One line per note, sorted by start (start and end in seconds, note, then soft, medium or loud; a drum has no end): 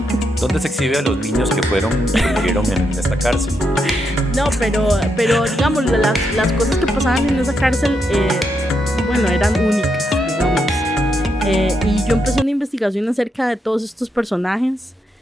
0.00 0.46 C#2 loud
0.00 0.50 C#3 medium
0.00 0.48 E3 medium
0.00 0.50 E3 medium
0.00 5.03 G#3 medium
0.00 0.48 B3 medium
0.00 0.49 D#4 medium
0.00 0.50 F#4 medium
0.00 5.03 B4 loud
0.00 2.76 F#5 medium
0.09 0.21 G#3 medium
0.09 open hi-hat soft
0.09 cabasa soft
0.21 0.49 A#3 medium
0.21 cabasa medium
0.37 open hi-hat medium
0.37 udu medium
0.37 cabasa soft
0.50 0.65 F#3 medium
0.50 kick loud
0.50 cabasa soft
0.65 2.76 D#4 medium
0.65 open hi-hat soft
0.65 cabasa soft
0.72 2.76 A#4 medium
0.78 0.94 C#3 medium
0.78 udu medium
0.78 cabasa medium
0.94 open hi-hat medium
0.94 cabasa soft
1.06 1.33 C#4 loud
1.06 kick loud
1.06 cabasa soft
1.23 open hi-hat soft
1.23 cabasa soft
1.33 1.48 G#1 medium
1.33 1.49 C#3 medium
1.33 2.74 F#3 medium
1.33 2.74 B3 medium
1.33 2.75 D#4 medium
1.33 cabasa medium
1.37 2.76 G#4 medium
1.51 1.90 C#3 medium
1.51 open hi-hat medium
1.51 cabasa soft
1.51 low woodblock medium
1.63 1.77 D#2 medium
1.63 finger snap medium
1.63 kick loud
1.63 cabasa soft
1.79 open hi-hat soft
1.79 udu medium
1.79 cabasa soft
1.91 2.73 G#1 medium
1.91 2.07 C#3 loud
1.91 cabasa medium
2.07 open hi-hat medium
2.07 cabasa soft
2.19 2.34 A#3 medium
2.19 kick loud
2.19 cabasa soft
2.36 2.47 G#3 medium
2.36 open hi-hat soft
2.36 cabasa soft
2.36 low woodblock medium
2.48 2.75 A#3 medium
2.48 cabasa medium
2.65 open hi-hat medium
2.65 cabasa soft
2.76 3.58 G#1 medium
2.76 2.92 F#3 medium
2.76 kick loud
2.76 cabasa soft
2.93 open hi-hat soft
2.93 cabasa soft
3.05 3.20 C#3 medium
3.05 9.56 E3 medium
3.05 udu medium
3.05 cabasa medium
3.21 open hi-hat medium
3.21 cabasa soft
3.32 3.60 C#4 loud
3.32 kick loud
3.32 cabasa soft
3.49 8.04 C#5 loud
3.49 open hi-hat soft
3.49 udu medium
3.49 cabasa soft
3.59 3.75 F#1 loud
3.59 3.76 C#3 medium
3.59 5.00 F#3 medium
3.59 5.01 C#4 medium
3.59 5.02 E4 medium
3.59 12.42 F#5 medium
3.59 cabasa medium
3.64 5.02 G#4 medium
3.77 4.16 C#3 loud
3.77 open hi-hat medium
3.77 cabasa soft
3.77 low woodblock medium
3.89 4.99 G#1 loud
3.89 finger snap medium
3.89 kick loud
3.89 cabasa soft
4.05 open hi-hat soft
4.05 cabasa soft
4.17 4.33 C#3 loud
4.17 cabasa medium
4.34 open hi-hat medium
4.34 cabasa soft
4.46 4.61 A#3 medium
4.46 kick loud
4.46 cabasa soft
4.62 4.73 G#3 medium
4.62 open hi-hat soft
4.62 cabasa soft
4.74 5.01 A#3 medium
4.74 cabasa medium
4.90 open hi-hat medium
4.90 udu loud
4.90 cabasa soft
5.02 5.18 F#3 medium
5.02 7.29 A#3 medium
5.02 kick loud
5.02 cabasa soft
5.18 open hi-hat soft
5.18 cabasa soft
5.31 5.46 C#3 medium
5.31 udu medium
5.31 cabasa medium
5.47 open hi-hat medium
5.47 cabasa soft
5.59 5.86 C#4 medium
5.59 kick loud
5.59 cabasa soft
5.73 8.20 G#4 loud
5.73 open hi-hat soft
5.73 cabasa soft
5.85 6.01 A#1 medium
5.85 6.02 C#3 medium
5.85 7.26 F#3 medium
5.85 7.27 C#4 medium
5.85 7.28 E4 medium
5.85 cabasa medium
5.89 7.28 A#4 medium
6.04 6.43 C#3 loud
6.04 open hi-hat medium
6.04 cabasa soft
6.04 low woodblock medium
6.15 6.29 F#1 medium
6.15 finger snap medium
6.15 kick loud
6.15 cabasa soft
6.32 open hi-hat soft
6.32 udu loud
6.32 cabasa soft
6.44 6.88 A#1 medium
6.44 6.59 E3 loud
6.44 cabasa medium
6.60 open hi-hat medium
6.60 cabasa soft
6.72 6.87 F#4 loud
6.72 kick loud
6.72 cabasa soft
6.88 6.98 F#1 loud
6.88 6.99 G#3 loud
6.88 open hi-hat soft
6.88 cabasa soft
6.88 low woodblock medium
7.00 7.25 D#2 medium
7.00 7.16 C#4 medium
7.00 cabasa medium
7.16 7.24 A#3 loud
7.16 open hi-hat medium
7.16 cabasa soft
7.28 8.11 C#2 loud
7.28 9.55 C#3 medium
7.28 7.44 F#3 medium
7.28 8.43 B4 loud
7.28 kick loud
7.28 cabasa soft
7.45 open hi-hat soft
7.45 cabasa soft
7.50 12.42 G#3 medium
7.57 7.73 C#3 medium
7.57 udu medium
7.57 cabasa medium
7.73 open hi-hat medium
7.73 cabasa soft
7.85 8.13 C#4 loud
7.85 kick loud
7.85 cabasa soft
8.01 12.42 B4 medium
8.01 open hi-hat soft
8.01 udu medium
8.01 cabasa soft
8.11 8.27 B1 medium
8.11 8.28 C#3 medium
8.11 9.53 E3 medium
8.11 9.53 B3 medium
8.11 9.54 D#4 medium
8.11 9.54 F#4 medium
8.11 cabasa medium
8.30 8.69 C#3 loud
8.30 open hi-hat medium
8.30 cabasa soft
8.30 low woodblock medium
8.41 9.52 C#2 medium
8.41 8.71 C#5 medium
8.41 finger snap medium
8.41 kick loud
8.41 cabasa soft
8.58 open hi-hat soft
8.58 cabasa soft
8.70 8.86 C#3 loud
8.70 9.56 B4 loud
8.70 cabasa medium
8.86 open hi-hat medium
8.86 cabasa soft
8.98 9.13 A#3 medium
8.98 kick loud
8.98 cabasa soft
9.15 9.26 G#3 medium
9.15 open hi-hat soft
9.15 cabasa soft
9.27 9.54 A#3 medium
9.27 cabasa medium
9.43 open hi-hat medium
9.43 udu medium
9.43 cabasa soft
9.55 9.71 F#3 medium
9.55 10.14 D#5 loud
9.55 kick loud
9.55 cabasa soft
9.72 open hi-hat soft
9.72 cabasa soft
9.77 11.82 A#4 medium
9.83 9.99 C#3 loud
9.83 11.82 D#4 medium
9.83 udu medium
9.83 cabasa medium
10.00 open hi-hat medium
10.00 cabasa soft
10.12 10.39 C#4 loud
10.12 10.43 E5 loud
10.12 kick loud
10.12 cabasa soft
10.29 open hi-hat soft
10.29 cabasa soft
10.38 10.54 G#1 loud
10.38 10.55 C#3 medium
10.38 11.79 F#3 medium
10.38 11.80 B3 medium
10.38 11.81 D#4 medium
10.38 11.81 G#4 medium
10.38 10.69 F#5 loud
10.38 cabasa medium
10.57 10.96 C#3 loud
10.57 open hi-hat medium
10.57 cabasa soft
10.57 low woodblock medium
10.68 10.82 D#2 medium
10.68 11.22 G#5 loud
10.68 finger snap medium
10.68 kick loud
10.68 cabasa soft
10.85 open hi-hat soft
10.85 udu medium
10.85 cabasa soft
10.97 11.79 G#1 medium
10.97 11.12 C#3 loud
10.97 cabasa medium
11.13 open hi-hat medium
11.13 cabasa soft
11.25 11.40 A#3 medium
11.25 kick loud
11.25 cabasa soft
11.41 11.52 G#3 medium
11.41 open hi-hat soft
11.41 cabasa soft
11.41 low woodblock medium
11.53 11.81 A#3 medium
11.53 cabasa medium
11.70 open hi-hat medium
11.70 cabasa soft
11.81 12.42 G#1 loud
11.81 11.97 F#3 medium
11.81 kick loud
11.81 cabasa soft
11.91 12.42 E3 medium
11.98 open hi-hat soft
11.98 cabasa soft
12.10 12.26 C#3 loud
12.10 udu medium
12.10 cabasa medium
12.26 open hi-hat medium
12.26 cabasa soft
12.38 12.42 C#4 loud
12.38 kick loud
12.38 cabasa soft